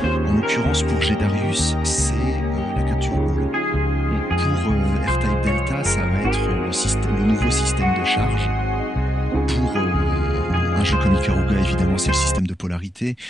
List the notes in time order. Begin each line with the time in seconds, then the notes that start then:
Already playing: G#3 C4
0.02 D#2 D#3 A#3 C#4 F4 G4 C5 D#5 A#5
0.07 G4
0.24 C#4
0.42 A#3 A#4
0.63 D#2 C#4
0.81 A#3
1.02 G4
1.19 G2 C#4
1.42 G4
1.59 D#2 D#3
1.81 C#4
1.98 C#2 A#3
2.19 C#4
2.37 A#3
2.58 G4
2.76 C2 C#4
2.98 G4
3.12 C#2 C#3 C#4 D#4 F4 G#4 F5 C6
3.17 G#4
3.37 G#3
3.54 F3 G#4
3.74 C#2 G#3
3.95 F3
4.15 C4
4.31 F2 G#3 G#4
4.54 C4
4.69 C#2
4.92 G#3
5.08 C2 F3 C5
5.31 G#3
5.47 F3 C#5
5.69 C4
5.85 F#1 G#3 A#4
6.08 C4
6.23 G#1 G#2 C4 D#4 F#4 G#4 F#5 C6 D#6
6.27 A#4
6.46 C4
6.64 F#3
6.84 G#1 C4
7.02 F#3
7.24 D#4
7.40 C2 C4 G#4
7.62 D#4
7.80 G#2 F#4
8.02 C4
8.18 G#1 F#3
8.40 C4
8.58 F#3
8.79 D#4
8.96 C2 C4
9.17 D#4
9.32 C#2 C#3 C4 D#4 F4 F5 C6
9.37 G#4
9.56 G#3
9.73 F3 G#4
9.94 C#2 G#3
10.12 F3
10.34 C4
10.50 F2 G#3 G#4
10.72 C4
10.89 C#2 C5
11.11 G#3
11.28 C2 F3
11.49 G#3
11.66 F3
11.87 C4
12.05 C#2 G#3 C5
12.27 C4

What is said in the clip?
En l'occurrence, pour Gedarius, c'est euh, la capture ball. Mm. Pour euh, R-Type Delta, ça va être le, le nouveau système de charge. Pour euh, un jeu comme Ikaruga, évidemment, c'est le système de polarité.